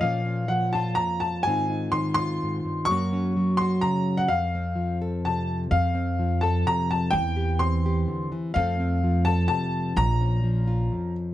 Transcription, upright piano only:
X:1
M:3/4
L:1/16
Q:1/4=127
K:Bbm
V:1 name="Upright piano"
f4 g2 =a2 b2 a2 | a4 c'2 c'6 | d'6 c'2 b3 g | f6 z2 =a3 z |
f6 =a2 b2 a2 | =g4 c'6 z2 | f6 =a2 a4 | b8- b2 z2 |]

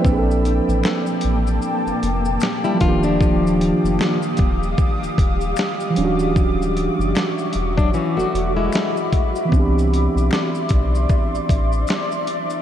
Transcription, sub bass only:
X:1
M:4/4
L:1/16
Q:"Swing 16ths" 1/4=76
K:Ddor
V:1 name="Sub bass" clef=bass
_B,,,3 A,,, z2 A,,,2 z F,,, F,,,2 z2 _E,,,2- | _E,,,3 F,,, z2 E,,,2 z E,,, E,,,2 z2 D,,,2- | D,,,3 ^F,,, z2 E,,,2 z E,,, E,,,2 z4 | C,,3 B,,, z2 B,,,2 z A,,, A,,,2 z4 |]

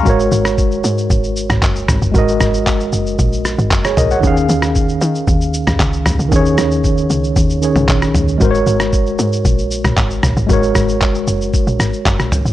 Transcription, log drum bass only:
X:1
M:4/4
L:1/16
Q:1/4=115
K:Abdor
V:1 name="Log drum bass" clef=bass
A,,,2 A,,,4 A,,2 A,,,3 A,,, G,,,2 A,,, G,,, | A,,,2 A,,,4 G,,,2 B,,,3 A,,, G,,,2 B,,,2 | E,,2 E,,4 E,2 E,,3 E,, D,,2 E,, D,, | E,,2 E,,4 D,,2 E,,3 D,, B,,,2 E,,2 |
A,,,2 A,,,4 A,,2 B,,,3 B,,, A,,,2 B,,, A,,, | A,,,2 A,,,4 G,,,2 z B,,, A,,, z G,,, B,,, z A,,, |]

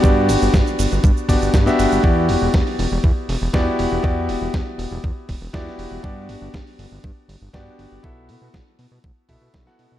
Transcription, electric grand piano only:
X:1
M:4/4
L:1/16
Q:1/4=120
K:Em
V:1 name="Electric grand piano"
[B,DFGd]8- [B,DFGd]2 [B,DFGd]3 [B,DFGe]3 | [B,EFGd]12 [B,EFGd]4 | [B,EFGd]12 [B,EFGd]4 | [B,DFGd]12 [B,DFGd]4 |
[B,EFAe]8- [B,EFAe]2 [B,EFAe]3 [B,EFAf]3 |]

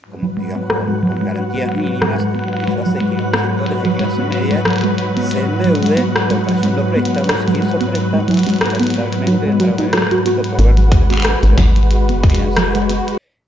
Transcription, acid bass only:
X:1
M:4/4
L:1/16
Q:"Swing 16ths" 1/4=91
K:G#m
V:1 name="Acid bass" clef=bass
z F, G, B, z G, F, G, z B, G, z F, G, B, z | G, F, G, z B, G, z F, G, B, z G, F, G, z B, | G, z F, G, B, z G, F, G, z B, G, z F, G, B, | z G, F, G, z B, G, z F, G, F, D F, F F z |
z F, G, B, z G, F, G, z B, z2 F, G, B, z |]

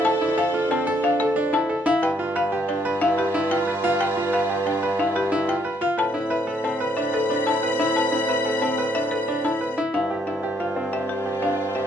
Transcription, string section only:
X:1
M:6/4
L:1/8
Q:1/4=182
K:Gmix
V:1 name="String section"
[DA]8- [DA]3 z | [FB]12- | [FB]8- [FB]3 z | [Cb]12- |
[Cb]8- [Cb]3 z | [CF]12 |]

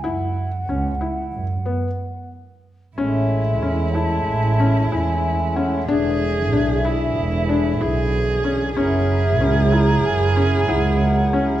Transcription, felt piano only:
X:1
M:9/8
L:1/8
Q:3/8=62
K:F#m
V:1 name="Felt piano"
E2 C E2 B, z3 | C2 C E2 C E2 C | D2 D E2 D E2 C | C2 C E2 C E2 C |]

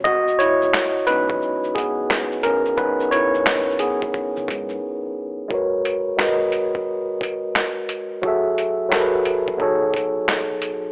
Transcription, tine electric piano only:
X:1
M:4/4
L:1/8
Q:"Swing 16ths" 1/4=88
K:G#m
V:1 name="Tine electric piano"
[Fd] [Ec]2 [DB]2 [B,G]2 [CA] | [DB] [Ec]2 [B,G]4 z | [G,FABc]2 [G,FABd]4 z2 | [F,FG=Ae]2 [F,FGA^AB]2 [B,,F,DG=Ac]4 |]
V:2 name="Tine electric piano"
z3 [F,G,B,C]4- [F,G,B,C] | [F,B,CA]3 z4 z | z8 | z8 |]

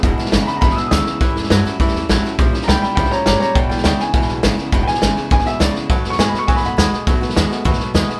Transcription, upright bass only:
X:1
M:4/4
L:1/8
Q:1/4=205
K:Emix
V:1 name="Upright bass" clef=bass
E,,, z G,,, z G,,, z D,, z | A,,, E,, =G,, z F,, E,, A,,, z | ^A,,, z C,, z C,, z =G,,, z | E,,, B,,, D,, z C,, B,,, G,,, z |
E,,, z G,,, z G,,, z C,, z | B,,, F,, A,, z G,, F,, ^D,, z | B,,, z ^D,, z D,, z D,, z |]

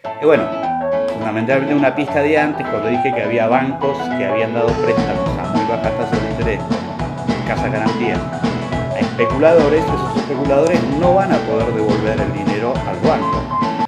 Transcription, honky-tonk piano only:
X:1
M:4/4
L:1/8
Q:"Swing" 1/4=208
K:A
V:1 name="Honky-tonk piano"
[cea] [cea] [cea] [cea] [ceb] [cea] [ceg] [cea] | [ceb] [cea] [cea] [cef] [cea] [cef] [cea] [cea] | [Beg] [Beg] [Beg] [Beg] [Beg] [Beg] [Beb] [Be] | [Beg] [Beg] [Beg] [Beb] [Beg] [Beg] [Beg] [Beg] |
[cea] [cea] [cea] [cea] [cea] [ce] [cea] [cea] | [cea] [cea] [cea] [cea] [cea] [cea] [cea] [cea] | [Beg] [Bef] [Beg] [Beg] [Beg] [Beg] [Beg] [Beg] | [Beg] [Beg] [Beg] [Beg] [Beg] [Beg] [Beg] [Beg] |
[cea] [cea] [ceg] [cea] [ceg] [cea] [ceg] [cea] | [Beg] [Beg] [Beg] [Beg] [Beg] [Bef] [Beg] [Beg] | [Beg] [Beg] [Beg] [Beg] [Beg] [Beg] [Beg] [Beg] | [cea] [cea] [cea] [cea] [cea] [ceg] [cea] [ce] |]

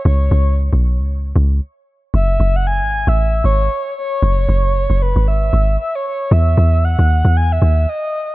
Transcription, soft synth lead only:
X:1
M:4/4
L:1/16
Q:"Swing 16ths" 1/4=115
K:F#dor
V:1 name="Soft synth lead"
c4 z12 | e3 f g3 e3 c4 c2- | c6 B2 e4 e c c2 | e4 f4 g e e2 d4 |]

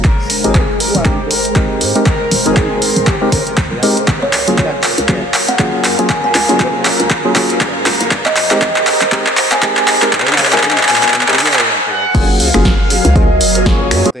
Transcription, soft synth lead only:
X:1
M:4/4
L:1/16
Q:"Swing 16ths" 1/4=119
K:F#
V:1 name="Soft synth lead"
A3 G3 A2 =G2 A2 z4 | A3 G3 A2 =G2 A2 z4 | z16 | z16 |
z16 | z12 z2 f2- | f2 e6 d4 c4 |]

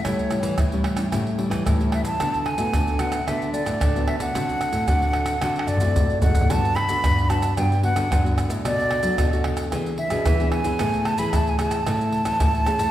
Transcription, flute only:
X:1
M:4/4
L:1/16
Q:1/4=112
K:A
V:1 name="Flute"
c4 z8 z2 e a- | a2 g4 f2 e2 d4 e f- | f8- f2 d4 f2 | a2 b4 a2 =g2 f4 z2 |
d4 z6 e4 g2- | g2 a b a g a8- a2 |]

